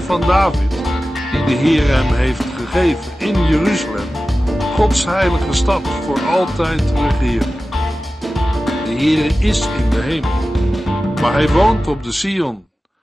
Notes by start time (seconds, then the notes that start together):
0.08 F3 A3 A#3 D4, muted clean electric guitar stroke, muted upright bass stroke, closed hi-hat
0.22 D2 A#3 F4 A4, kick, open hi-hat
0.40 muted clean electric guitar stroke, closed hi-hat
0.54 muted clean electric guitar stroke, kick, closed hi-hat
0.70 F3 A3 A#3 B3, snare, closed hi-hat
0.79 C4
0.84 D2 A#3 F4 A4, closed hi-hat
1.02 muted clean electric guitar stroke, closed hi-hat
1.15 A#3 F4 A4, clap
1.33 G2 F3 A3 A#3 D4
1.47 muted clean electric guitar stroke, snare
1.65 F1, muted clean electric guitar stroke, snare
1.78 G1 F3 A3 A#3 D4, muted clean electric guitar stroke, kick, crash
1.95 A#3 F4 A4, closed hi-hat
2.09 muted clean electric guitar stroke, kick, closed hi-hat
2.27 A#1, muted clean electric guitar stroke, closed hi-hat
2.40 muted clean electric guitar stroke, snare, clap
2.58 muted clean electric guitar stroke, muted upright bass stroke, closed hi-hat
2.71 D2 A#3 F4 A4, open hi-hat
2.89 muted clean electric guitar stroke, closed hi-hat
3.02 closed hi-hat
3.20 F3 A3 A#3 D4, muted clean electric guitar stroke, snare, closed hi-hat
3.35 D2 A#3 F4 A4, kick, closed hi-hat
3.52 F3 A3 A#3 D4, muted clean electric guitar stroke, closed hi-hat
3.66 A#3 F4 A4, snare, clap
3.84 muted upright bass stroke, closed hi-hat
3.97 D2, muted clean electric guitar stroke, snare, closed hi-hat
4.15 A#3 F4 A4, closed hi-hat
4.29 G1, kick, closed hi-hat
4.46 F3 A3 A#3 D4, closed hi-hat
4.60 A#3 F4 A4, closed hi-hat
4.77 A#1, kick, closed hi-hat
4.91 muted clean electric guitar stroke, snare, clap
5.08 muted upright bass stroke, muted clean electric guitar stroke, closed hi-hat
5.22 D2 F3 A3 A#3 F4 A4, kick, open hi-hat
5.39 F3 A3 A#3 C4, muted clean electric guitar stroke, closed hi-hat
5.53 muted clean electric guitar stroke, kick, closed hi-hat
5.70 snare, closed hi-hat
5.85 D2 F3 A3 A#3 D4 F4 A4, closed hi-hat
6.02 muted clean electric guitar stroke, closed hi-hat
6.16 F3 A3 A#3 F4 A4, snare, clap
6.33 closed hi-hat
6.47 G1, muted clean electric guitar stroke, snare, closed hi-hat
6.64 F1, muted clean electric guitar stroke, closed hi-hat
6.78 G1 F3 A3 A#3 D4, muted clean electric guitar stroke, kick, closed hi-hat
6.96 A#3 F4 A4, closed hi-hat
7.11 muted clean electric guitar stroke, kick, closed hi-hat
7.28 A#1, muted clean electric guitar stroke, closed hi-hat
7.41 muted clean electric guitar stroke, snare, clap
7.59 muted clean electric guitar stroke, muted upright bass stroke, closed hi-hat
7.72 D2 A#3 F4 A4, open hi-hat
7.90 muted clean electric guitar stroke, closed hi-hat
8.03 closed hi-hat
8.21 F3 A3 A#3 E4, muted clean electric guitar stroke, snare, closed hi-hat
8.35 D2 A#3 F4 A4, kick, closed hi-hat
8.53 F3 A3 A#3 D4, muted clean electric guitar stroke, closed hi-hat
8.67 A#3 F4 A4, snare, clap
8.85 closed hi-hat
8.99 G1, muted clean electric guitar stroke, snare, closed hi-hat
9.16 F1 A#3 F4 A4, closed hi-hat
9.30 G1, kick, closed hi-hat
9.47 F3 A3 A#3 D4, closed hi-hat
9.61 A#3 F4 A4, closed hi-hat
9.79 A#1, kick, closed hi-hat
9.92 muted clean electric guitar stroke, snare, clap
10.10 muted upright bass stroke, muted clean electric guitar stroke, closed hi-hat
10.23 D2 F3 A3 A#3 C4 F4 A4, kick, open hi-hat
10.41 F3 A3 A#3 F4, muted clean electric guitar stroke, closed hi-hat
10.55 G2, muted clean electric guitar stroke, kick, snare
10.73 snare
10.86 G2 F3 A3 A#3 D4 F4 A4, high tom
11.04 C2, muted clean electric guitar stroke, high tom
11.17 D2 F3 A3 A#3 D4 F4 A4, clap, mid tom
11.35 A#1, mid tom
11.48 G1 F3 A3 A#3 D4 F4 A4, kick, clap, crash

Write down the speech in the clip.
van David, die de Heer hem heeft gegeven, in Jeruzalem, Gods heilige stad, voor altijd regeren. De Heere is in de hemel, maar hij woont op de Sion.